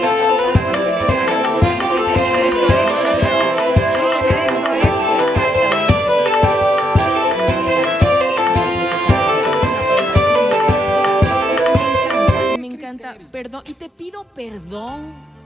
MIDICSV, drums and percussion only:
0, 0, Header, 1, 2, 480
1, 0, Start_track
1, 0, Key_signature, 0, "major"
1, 0, Tempo, 355240
1, 749, Time_signature, 6, 3, 24, 8
1, 16967, End_track
2, 0, Start_track
2, 0, Title_t, "Bodhran"
2, 742, Note_on_c, 9, 64, 99
2, 877, Note_off_c, 9, 64, 0
2, 1000, Note_on_c, 9, 64, 71
2, 1135, Note_off_c, 9, 64, 0
2, 1352, Note_on_c, 9, 64, 23
2, 1464, Note_off_c, 9, 64, 0
2, 1464, Note_on_c, 9, 64, 72
2, 1599, Note_off_c, 9, 64, 0
2, 1726, Note_on_c, 9, 64, 58
2, 1861, Note_off_c, 9, 64, 0
2, 1955, Note_on_c, 9, 64, 60
2, 2090, Note_off_c, 9, 64, 0
2, 2185, Note_on_c, 9, 64, 71
2, 2320, Note_off_c, 9, 64, 0
2, 2437, Note_on_c, 9, 64, 62
2, 2572, Note_off_c, 9, 64, 0
2, 2668, Note_on_c, 9, 64, 41
2, 2788, Note_off_c, 9, 64, 0
2, 2788, Note_on_c, 9, 64, 18
2, 2914, Note_off_c, 9, 64, 0
2, 2914, Note_on_c, 9, 64, 64
2, 3049, Note_off_c, 9, 64, 0
2, 3168, Note_on_c, 9, 64, 52
2, 3303, Note_off_c, 9, 64, 0
2, 3404, Note_on_c, 9, 64, 47
2, 3539, Note_off_c, 9, 64, 0
2, 3630, Note_on_c, 9, 64, 66
2, 3765, Note_off_c, 9, 64, 0
2, 3886, Note_on_c, 9, 64, 55
2, 4021, Note_off_c, 9, 64, 0
2, 4122, Note_on_c, 9, 64, 41
2, 4232, Note_off_c, 9, 64, 0
2, 4232, Note_on_c, 9, 64, 19
2, 4352, Note_off_c, 9, 64, 0
2, 4352, Note_on_c, 9, 64, 71
2, 4487, Note_off_c, 9, 64, 0
2, 4602, Note_on_c, 9, 64, 55
2, 4737, Note_off_c, 9, 64, 0
2, 4840, Note_on_c, 9, 64, 59
2, 4975, Note_off_c, 9, 64, 0
2, 5081, Note_on_c, 9, 64, 82
2, 5216, Note_off_c, 9, 64, 0
2, 5335, Note_on_c, 9, 64, 63
2, 5470, Note_off_c, 9, 64, 0
2, 5568, Note_on_c, 9, 64, 53
2, 5684, Note_off_c, 9, 64, 0
2, 5684, Note_on_c, 9, 64, 23
2, 5810, Note_off_c, 9, 64, 0
2, 5810, Note_on_c, 9, 64, 81
2, 5945, Note_off_c, 9, 64, 0
2, 6061, Note_on_c, 9, 64, 67
2, 6196, Note_off_c, 9, 64, 0
2, 6293, Note_on_c, 9, 64, 73
2, 6428, Note_off_c, 9, 64, 0
2, 6534, Note_on_c, 9, 64, 81
2, 6669, Note_off_c, 9, 64, 0
2, 7014, Note_on_c, 9, 64, 51
2, 7130, Note_off_c, 9, 64, 0
2, 7130, Note_on_c, 9, 64, 52
2, 7239, Note_off_c, 9, 64, 0
2, 7239, Note_on_c, 9, 64, 78
2, 7374, Note_off_c, 9, 64, 0
2, 7499, Note_on_c, 9, 64, 27
2, 7635, Note_off_c, 9, 64, 0
2, 7727, Note_on_c, 9, 64, 69
2, 7862, Note_off_c, 9, 64, 0
2, 7961, Note_on_c, 9, 64, 94
2, 8096, Note_off_c, 9, 64, 0
2, 8455, Note_on_c, 9, 64, 53
2, 8564, Note_off_c, 9, 64, 0
2, 8564, Note_on_c, 9, 64, 63
2, 8686, Note_off_c, 9, 64, 0
2, 8686, Note_on_c, 9, 64, 86
2, 8821, Note_off_c, 9, 64, 0
2, 8929, Note_on_c, 9, 64, 26
2, 9064, Note_off_c, 9, 64, 0
2, 9166, Note_on_c, 9, 64, 59
2, 9301, Note_off_c, 9, 64, 0
2, 9392, Note_on_c, 9, 64, 88
2, 9527, Note_off_c, 9, 64, 0
2, 9880, Note_on_c, 9, 64, 53
2, 9992, Note_off_c, 9, 64, 0
2, 9992, Note_on_c, 9, 64, 45
2, 10105, Note_off_c, 9, 64, 0
2, 10105, Note_on_c, 9, 64, 65
2, 10240, Note_off_c, 9, 64, 0
2, 10357, Note_on_c, 9, 64, 22
2, 10492, Note_off_c, 9, 64, 0
2, 10589, Note_on_c, 9, 64, 58
2, 10724, Note_off_c, 9, 64, 0
2, 10829, Note_on_c, 9, 64, 78
2, 10964, Note_off_c, 9, 64, 0
2, 11315, Note_on_c, 9, 64, 42
2, 11441, Note_off_c, 9, 64, 0
2, 11441, Note_on_c, 9, 64, 51
2, 11556, Note_off_c, 9, 64, 0
2, 11556, Note_on_c, 9, 64, 65
2, 11691, Note_off_c, 9, 64, 0
2, 11816, Note_on_c, 9, 64, 23
2, 11951, Note_off_c, 9, 64, 0
2, 12048, Note_on_c, 9, 64, 56
2, 12183, Note_off_c, 9, 64, 0
2, 12279, Note_on_c, 9, 64, 79
2, 12415, Note_off_c, 9, 64, 0
2, 12771, Note_on_c, 9, 64, 47
2, 12877, Note_off_c, 9, 64, 0
2, 12877, Note_on_c, 9, 64, 54
2, 13004, Note_off_c, 9, 64, 0
2, 13004, Note_on_c, 9, 64, 72
2, 13140, Note_off_c, 9, 64, 0
2, 13252, Note_on_c, 9, 64, 22
2, 13387, Note_off_c, 9, 64, 0
2, 13493, Note_on_c, 9, 64, 59
2, 13628, Note_off_c, 9, 64, 0
2, 13722, Note_on_c, 9, 64, 77
2, 13857, Note_off_c, 9, 64, 0
2, 14206, Note_on_c, 9, 64, 50
2, 14326, Note_off_c, 9, 64, 0
2, 14326, Note_on_c, 9, 64, 49
2, 14439, Note_off_c, 9, 64, 0
2, 14439, Note_on_c, 9, 64, 81
2, 14574, Note_off_c, 9, 64, 0
2, 14692, Note_on_c, 9, 64, 25
2, 14828, Note_off_c, 9, 64, 0
2, 14923, Note_on_c, 9, 64, 61
2, 15059, Note_off_c, 9, 64, 0
2, 15158, Note_on_c, 9, 64, 79
2, 15293, Note_off_c, 9, 64, 0
2, 15640, Note_on_c, 9, 64, 60
2, 15758, Note_off_c, 9, 64, 0
2, 15758, Note_on_c, 9, 64, 60
2, 15871, Note_off_c, 9, 64, 0
2, 15871, Note_on_c, 9, 64, 84
2, 16006, Note_off_c, 9, 64, 0
2, 16135, Note_on_c, 9, 64, 25
2, 16270, Note_off_c, 9, 64, 0
2, 16355, Note_on_c, 9, 64, 65
2, 16490, Note_off_c, 9, 64, 0
2, 16593, Note_on_c, 9, 64, 87
2, 16728, Note_off_c, 9, 64, 0
2, 16967, End_track
0, 0, End_of_file